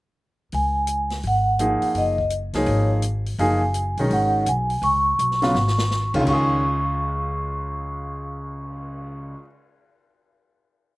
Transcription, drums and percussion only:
0.52 open hi-hat
0.87 closed hi-hat
1.10 snare, open hi-hat
1.23 open hi-hat
1.59 closed hi-hat
1.82 open hi-hat
1.95 open hi-hat
2.18 kick
2.30 closed hi-hat
2.53 snare, open hi-hat
2.66 open hi-hat
3.02 closed hi-hat
3.26 open hi-hat
3.39 open hi-hat
3.74 closed hi-hat
3.97 open hi-hat
4.11 open hi-hat
4.46 closed hi-hat
4.70 open hi-hat
4.82 open hi-hat
5.19 closed hi-hat
5.31 snare
5.42 snare, open hi-hat
5.55 snare
5.68 snare
5.78 snare
5.91 snare
6.14 kick, crash
6.27 kick, crash
6.49 cymbal swell

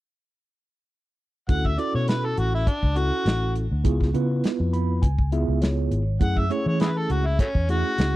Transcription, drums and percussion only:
1.49 kick, closed hi-hat
1.65 kick
1.79 closed hi-hat
2.08 snare, closed hi-hat
2.37 closed hi-hat
2.67 kick, closed hi-hat
2.83 kick
2.96 closed hi-hat
3.26 snare, closed hi-hat
3.56 closed hi-hat
3.85 kick, closed hi-hat
4.01 kick, snare
4.15 closed hi-hat
4.44 snare, closed hi-hat
4.74 closed hi-hat
5.03 kick, closed hi-hat
5.19 kick
5.32 closed hi-hat
5.62 snare, closed hi-hat
5.92 closed hi-hat
6.21 kick, closed hi-hat
6.37 kick
6.51 closed hi-hat
6.80 snare, closed hi-hat
7.10 closed hi-hat
7.39 kick, closed hi-hat
7.55 kick
7.69 closed hi-hat
7.98 snare, closed hi-hat

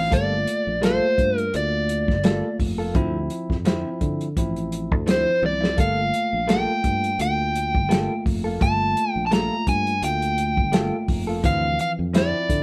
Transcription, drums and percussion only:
0.12 kick, closed hi-hat
0.47 closed hi-hat
0.83 snare, closed hi-hat
1.18 kick, closed hi-hat
1.38 closed hi-hat
1.54 closed hi-hat
1.89 closed hi-hat
2.08 kick, snare
2.24 snare, closed hi-hat
2.60 kick, open hi-hat
2.95 kick, closed hi-hat
3.30 closed hi-hat
3.50 kick, snare
3.65 snare, closed hi-hat
4.01 kick, closed hi-hat
4.21 closed hi-hat
4.37 kick, closed hi-hat
4.56 closed hi-hat
4.72 closed hi-hat
4.92 kick
5.07 snare, closed hi-hat
5.43 high tom
5.64 snare
5.78 kick, closed hi-hat
6.14 closed hi-hat
6.49 snare, closed hi-hat
6.84 kick, closed hi-hat
7.04 closed hi-hat
7.19 closed hi-hat
7.55 closed hi-hat
7.75 kick
7.91 snare, closed hi-hat
8.26 kick, open hi-hat
8.61 kick, closed hi-hat
8.97 closed hi-hat
9.32 snare, closed hi-hat
9.67 kick, closed hi-hat
9.87 closed hi-hat
10.03 closed hi-hat
10.22 closed hi-hat
10.38 closed hi-hat
10.57 kick
10.73 snare, closed hi-hat
11.08 kick, open hi-hat
11.44 kick, closed hi-hat
11.79 closed hi-hat
12.14 snare, closed hi-hat
12.50 kick, closed hi-hat

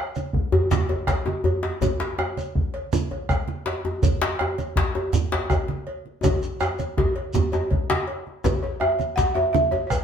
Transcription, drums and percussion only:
0.15 cowbell, high conga, shekere
0.33 bombo low, djembe slap, djembe bass
0.52 cowbell, djembe slap, djembe bass
0.71 djembe slap, high conga, low conga, shekere
0.89 cowbell, djembe slap, djembe tone
1.07 bombo rim, bombo low, cowbell, djembe slap, djembe bass, shekere
1.26 djembe slap, djembe tone, high conga
1.44 cowbell, high conga, djembe bass
1.63 djembe slap, high conga
1.81 bombo low, cowbell, djembe tone, high conga, djembe bass, low conga, shekere
2.00 djembe slap, djembe tone
2.18 bombo rim, cowbell, djembe slap, djembe tone
2.37 cowbell, high conga, shekere
2.55 bombo low, djembe slap, djembe bass
2.74 cowbell, djembe slap
2.93 high conga, low conga, shekere
3.11 cowbell, djembe slap, djembe tone
3.29 bombo rim, bombo low, cowbell, djembe bass, shekere
3.48 djembe slap, high conga
3.66 cowbell, djembe slap, high conga
3.85 djembe tone, high conga
4.02 bombo low, cowbell, high conga, djembe bass, low conga, shekere
4.21 djembe slap, djembe tone
4.39 bombo rim, cowbell, djembe slap, djembe tone
4.58 cowbell, high conga, shekere
4.76 bombo low, djembe slap, djembe bass
4.95 cowbell, djembe slap, djembe tone
5.13 high conga, low conga, shekere
5.32 cowbell, djembe slap, djembe tone
5.50 bombo rim, bombo low, cowbell, djembe tone, djembe bass, shekere
5.68 djembe slap, high conga
5.87 cowbell, high conga
6.06 djembe slap, high conga
6.23 bombo low, cowbell, djembe slap, high conga, djembe tone, low conga, djembe bass, shekere
6.42 djembe slap, djembe tone, shekere
6.60 bombo rim, cowbell, djembe tone, shekere
6.79 cowbell, high conga, shekere
6.97 bombo rim, bombo low, djembe tone, djembe bass
7.16 cowbell, djembe slap
7.34 bombo rim, djembe tone, high conga, low conga, shekere
7.52 cowbell, djembe tone, shekere
7.71 bombo low, cowbell, djembe slap, high conga, djembe bass
7.90 djembe slap, high conga
8.07 cowbell
8.26 djembe slap, high conga
8.44 bombo low, cowbell, djembe tone, high conga, djembe bass, low conga, shekere
8.64 djembe slap, djembe tone
8.81 bombo rim, cowbell, djembe tone
8.99 cowbell, high conga, shekere
9.17 bombo rim, bombo low, djembe slap, djembe bass, shekere
9.35 cowbell, djembe slap, djembe tone
9.54 high conga, low conga, shekere
9.72 cowbell, djembe tone
9.90 bombo rim, bombo low, cowbell, djembe bass, shekere

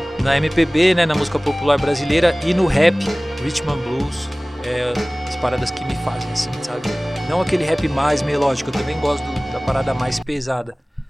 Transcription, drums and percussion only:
0.19 kick, ride
0.51 ride
0.83 ride
1.14 snare, ride
1.46 ride
1.78 kick, snare, ride
2.10 kick, ride
2.42 ride
2.74 ride
3.05 snare, ride
3.37 ride
3.69 kick, ride
4.00 kick, ride
4.32 ride
4.64 ride
4.95 snare, ride
5.26 ride
5.58 kick, snare, ride
5.89 kick, ride
6.21 ride
6.53 ride
6.84 snare, ride
7.16 ride
7.47 kick, ride
7.78 kick, ride
8.10 ride
8.42 ride
8.73 snare, ride
9.05 ride
9.36 kick, ride
9.68 kick, ride
9.99 ride

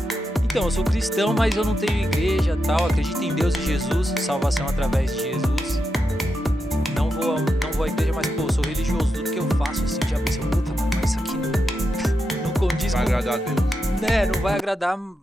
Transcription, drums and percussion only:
0.10 finger snap, cabasa
0.25 cabasa
0.36 kick, cabasa
0.50 finger snap, mid tom
0.61 cabasa
0.75 cabasa
0.86 kick, cabasa
1.02 cabasa
1.12 cabasa
1.26 mid tom, cabasa
1.37 kick, cabasa
1.52 finger snap
1.63 cabasa
1.77 cabasa
1.88 finger snap, kick, cabasa
2.03 cabasa
2.13 finger snap, kick, mid tom, cabasa
2.29 cabasa
2.39 kick, cabasa
2.64 cabasa
2.79 finger snap, cabasa
2.90 kick, cabasa
3.05 cabasa
3.15 cabasa
3.29 mid tom, cabasa
3.40 kick, cabasa
3.55 finger snap
3.66 cabasa
3.81 cabasa
3.91 kick, cabasa
4.06 cabasa
4.17 finger snap, cabasa
4.32 cabasa
4.42 kick, cabasa
4.57 finger snap, mid tom
4.68 cabasa
4.83 cabasa
4.93 kick, cabasa
5.08 cabasa
5.19 cabasa
5.33 mid tom, cabasa
5.44 kick, cabasa
5.58 finger snap, cabasa
5.69 cabasa
5.84 cabasa
5.94 finger snap, kick, cabasa
6.09 cabasa
6.20 finger snap, kick, mid tom, cabasa
6.35 cabasa
6.45 kick, cabasa
6.60 cabasa
6.71 cabasa
6.85 finger snap, mid tom, cabasa
6.96 kick, cabasa
7.11 muted conga, cabasa
7.22 cabasa
7.36 mid tom, cabasa
7.47 kick, muted conga, high conga, cabasa
7.62 finger snap
7.73 high conga, cabasa
7.87 muted conga, cabasa
7.98 kick, cabasa
8.13 cabasa
8.23 finger snap, muted conga, low conga, cabasa
8.38 low conga, cabasa
8.49 kick, cabasa
8.63 finger snap, mid tom, muted conga, low conga
8.75 cabasa
8.88 high conga, cabasa
9.00 kick, cabasa
9.14 muted conga, cabasa
9.26 cabasa
9.40 mid tom, cabasa
9.50 kick, muted conga, high conga, cabasa
9.66 finger snap
9.76 high conga, cabasa
9.91 muted conga, cabasa
10.01 finger snap, kick, cabasa
10.15 cabasa
10.27 finger snap, kick, mid tom, muted conga, cabasa
10.42 high conga, low conga, cabasa
10.52 kick, cabasa
10.66 muted conga, low conga
10.78 cabasa
10.92 finger snap, high conga, cabasa
11.03 kick, cabasa
11.18 muted conga, cabasa
11.27 cabasa
11.43 mid tom, cabasa
11.53 kick, muted conga, high conga, cabasa
11.69 finger snap
11.79 high conga, cabasa
11.94 muted conga, cabasa
12.05 kick, cabasa
12.19 cabasa
12.30 finger snap, muted conga, low conga, cabasa
12.45 low conga, cabasa
12.55 kick, cabasa
12.70 finger snap, mid tom, muted conga, low conga
12.81 cabasa
12.96 high conga, cabasa
13.06 kick, cabasa
13.21 muted conga, cabasa
13.32 cabasa
13.47 mid tom, cabasa
13.57 kick, muted conga, high conga, cabasa
13.72 finger snap
13.82 high conga, cabasa
13.97 muted conga, cabasa
14.08 finger snap, kick, cabasa
14.23 cabasa
14.34 finger snap, kick, mid tom, muted conga, cabasa
14.48 high conga, low conga, cabasa

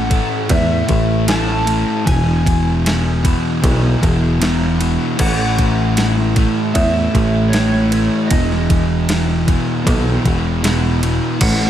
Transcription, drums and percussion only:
0.11 kick, ride
0.49 kick, ride
0.89 kick, ride
1.28 snare, ride
1.67 ride
2.07 kick, ride
2.46 kick, ride
2.86 snare, ride
3.25 kick, ride
3.64 kick, ride
4.03 kick, ride
4.42 snare, ride
4.81 ride
5.19 kick, crash
5.59 kick, ride
5.97 snare, ride
6.36 kick, ride
6.75 kick, ride
7.15 kick, ride
7.53 snare, ride
7.92 ride
8.31 kick, ride
8.52 snare
8.70 kick, ride
9.09 snare, ride
9.48 kick, ride
9.87 kick, ride
10.25 kick, ride
10.64 snare, ride
11.03 ride
11.41 kick, crash

